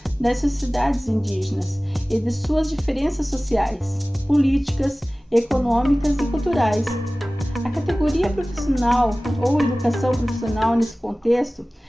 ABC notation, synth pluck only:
X:1
M:4/4
L:1/16
Q:"Swing 16ths" 1/4=88
K:Gm
V:1 name="Synth pluck"
z16 | z16 | G,2 D2 B,2 B,2 B,2 G2 B, z G z | G,2 D2 B,2 B,2 B,2 G2 B, z G z |]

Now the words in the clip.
das sociedades indígenas e de suas diferenças sociais, políticas, econômicas e culturais. A categoria profissional ou educação profissional nesse contexto